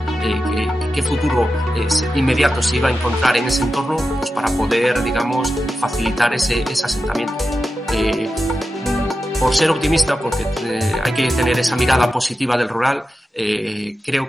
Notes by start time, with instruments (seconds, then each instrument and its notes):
Already playing: detuned saw bass D#2, string section D#3 A3 B3 F#4, riser
0.08 synth arpeggio sound D#4, analog polysynth F#4, low woodblock
0.20 synth arpeggio sound F#4
0.32 synth arpeggio sound A4
0.45 synth arpeggio sound D#4
0.57 synth arpeggio sound F#4
0.69 synth arpeggio sound A4, low woodblock
0.81 synth arpeggio sound D#4
0.94 synth arpeggio sound F#4
1.05 synth arpeggio sound A4, analog polysynth B4
1.18 synth arpeggio sound D#4
1.30 synth arpeggio sound F#4, low woodblock
1.42 synth arpeggio sound A4
1.54 synth arpeggio sound D#4
1.67 synth arpeggio sound F#4
1.79 synth arpeggio sound A4
1.91 synth arpeggio sound D#4, low woodblock
2.03 synth arpeggio sound F#4
2.15 synth arpeggio sound A4
2.27 synth arpeggio sound D#4
2.40 synth arpeggio sound F#4
2.52 synth arpeggio sound A4, low woodblock
2.64 synth arpeggio sound B4
2.76 synth arpeggio sound A4
2.89 synth arpeggio sound D#5
3.01 synth arpeggio sound D#4
3.13 synth arpeggio sound A4, low woodblock
3.25 string section C#3 F#3 A3 F#4, analog polysynth C#4, synth arpeggio sound F#4, kick, tambourine
3.37 synth arpeggio sound A4, closed hi-hat
3.49 detuned saw bass F#1, synth arpeggio sound C#5, snare, open hi-hat, tambourine
3.62 detuned saw bass F#1, synth arpeggio sound F#4, closed hi-hat, low woodblock
3.74 synth arpeggio sound A4, kick, snare, tambourine
3.86 synth arpeggio sound C#5
3.98 detuned saw bass F#1, analog polysynth C#4, synth arpeggio sound F#4, open hi-hat, tambourine
4.11 detuned saw bass F#1, synth arpeggio sound A4
4.22 synth arpeggio sound C#5, kick, tambourine, low woodblock
4.35 synth arpeggio sound F#4, snare
4.47 detuned saw bass F#1, synth arpeggio sound A4, open hi-hat, tambourine
4.59 detuned saw bass F#1, synth arpeggio sound C#5
4.71 synth arpeggio sound F#4, kick, snare, tambourine
4.84 synth arpeggio sound A4, snare, low woodblock
4.96 detuned saw bass F#1, analog polysynth C#4, synth arpeggio sound C#5, open hi-hat, tambourine
5.08 detuned saw bass F#1, synth arpeggio sound F#4
5.20 synth arpeggio sound A4, kick, tambourine
5.33 synth arpeggio sound C#5, closed hi-hat
5.44 detuned saw bass F#1, synth arpeggio sound F#4, snare, open hi-hat, tambourine, low woodblock
5.57 detuned saw bass F#1, synth arpeggio sound A4, closed hi-hat
5.69 synth arpeggio sound C#5, kick, snare, tambourine
5.81 synth arpeggio sound F#4
5.93 detuned saw bass F#1, synth arpeggio sound A4, open hi-hat, tambourine
6.06 detuned saw bass F#1, synth arpeggio sound C#5, snare, low woodblock
6.18 synth arpeggio sound F#4, kick, tambourine
6.30 synth arpeggio sound A4
6.42 detuned saw bass F#1, synth arpeggio sound C#5, open hi-hat, tambourine
6.55 detuned saw bass F#1, synth arpeggio sound F#4
6.66 synth arpeggio sound A4, kick, snare, tambourine, low woodblock
6.79 synth arpeggio sound C#5
6.91 detuned saw bass F#1, synth arpeggio sound F#4, open hi-hat, tambourine
7.03 detuned saw bass F#1, synth arpeggio sound A4
7.15 string section D3 G3 B3 G4, analog polysynth D4, synth arpeggio sound D5, kick, tambourine
7.28 synth arpeggio sound G4, closed hi-hat, low woodblock
7.39 detuned saw bass G1, synth arpeggio sound B4, snare, open hi-hat, tambourine
7.52 detuned saw bass G1, synth arpeggio sound D5, closed hi-hat
7.64 synth arpeggio sound G4, kick, snare, tambourine
7.77 synth arpeggio sound B4
7.88 detuned saw bass G1, analog polysynth E4, synth arpeggio sound D5, open hi-hat, tambourine, low woodblock
8.01 detuned saw bass G1, synth arpeggio sound G4
8.13 synth arpeggio sound B4, kick, tambourine
8.25 synth arpeggio sound D5, snare
8.37 detuned saw bass G1, synth arpeggio sound G4, open hi-hat, tambourine
8.50 detuned saw bass G1, synth arpeggio sound B4, low woodblock
8.61 synth arpeggio sound D5, kick, snare, tambourine
8.74 synth arpeggio sound G4, snare
8.86 detuned saw bass G1, analog polysynth G4, synth arpeggio sound B4, open hi-hat, tambourine
8.99 detuned saw bass G1, synth arpeggio sound D5
9.10 synth arpeggio sound G4, kick, tambourine, low woodblock
9.23 synth arpeggio sound B4, closed hi-hat
9.35 detuned saw bass G1, synth arpeggio sound D5, snare, open hi-hat, tambourine
9.47 detuned saw bass G1, synth arpeggio sound G4, closed hi-hat
9.59 synth arpeggio sound B4, kick, snare, tambourine
9.72 synth arpeggio sound D5, low woodblock
9.83 detuned saw bass G1, synth arpeggio sound G4, open hi-hat, tambourine
9.96 detuned saw bass G1, synth arpeggio sound B4, snare
10.08 synth arpeggio sound D5, kick, tambourine
10.20 synth arpeggio sound G4
10.32 detuned saw bass G1, synth arpeggio sound B4, open hi-hat, tambourine, low woodblock
10.45 detuned saw bass G1, synth arpeggio sound D5
10.56 synth arpeggio sound G4, kick, snare, tambourine
10.69 synth arpeggio sound B4
10.81 detuned saw bass G2, synth arpeggio sound D5, open hi-hat, tambourine
10.94 detuned saw bass D1, synth arpeggio sound G4, low woodblock
11.05 string section E3 A3 D4 F#4, analog polysynth E4, synth arpeggio sound F#4, kick, mid tom, tambourine, riser, shaker
11.18 synth arpeggio sound A4, closed hi-hat, shaker
11.30 detuned saw bass D2, synth arpeggio sound E4, snare, open hi-hat, tambourine, shaker
11.42 detuned saw bass D2, synth arpeggio sound F#4, closed hi-hat, low woodblock, shaker
11.54 synth arpeggio sound A4, kick, snare, mid tom, tambourine, shaker
11.67 synth arpeggio sound E4, shaker
11.78 detuned saw bass D2, synth arpeggio sound F#4, analog polysynth F#4, open hi-hat, tambourine, shaker
11.91 detuned saw bass D2, synth arpeggio sound A4, shaker
12.03 synth arpeggio sound E4, kick, mid tom, tambourine, low woodblock, shaker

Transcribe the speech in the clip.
eh, qué, futuro eh, inmediato se iba a encontrar en ese entorno, pues para poder, digamos, facilitar ese, ese asentamiento. Eh, por ser optimista, porque eh, hay que tener esa mirada positiva del rural, eh, creo